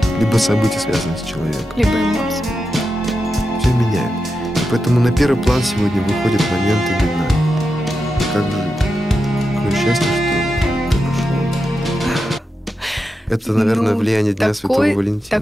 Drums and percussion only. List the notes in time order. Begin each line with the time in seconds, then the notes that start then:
0.03 kick, closed hi-hat
0.34 closed hi-hat
0.64 closed hi-hat
0.93 snare, closed hi-hat
1.24 closed hi-hat
1.53 closed hi-hat
1.83 kick, closed hi-hat
2.14 closed hi-hat
2.44 closed hi-hat
2.73 snare, closed hi-hat
3.04 closed hi-hat
3.34 closed hi-hat
3.64 kick, closed hi-hat
3.95 closed hi-hat
4.25 closed hi-hat
4.55 snare, closed hi-hat
4.87 closed hi-hat
5.17 kick, closed hi-hat
5.47 kick, crash
5.78 ride
6.09 ride
6.39 snare, ride
6.70 ride
7.00 kick, ride
7.30 kick, ride
7.60 ride
7.90 ride
8.20 snare, ride
8.51 ride
8.81 kick, ride
9.11 kick, ride
9.41 ride
9.71 ride
10.00 snare, ride
10.32 ride
10.62 kick, ride
10.92 kick, ride
11.23 ride
11.53 ride
11.85 snare
12.00 snare
12.15 snare
12.30 snare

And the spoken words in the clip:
либо событие, связанное с человеком. Либо эмоции. Все меняет. И поэтому на первый план сегодня выходит момент именно, как же, какое счастье, что ты нашел. Это, наверное, ну, влияние Дня такой, Святого Валентина.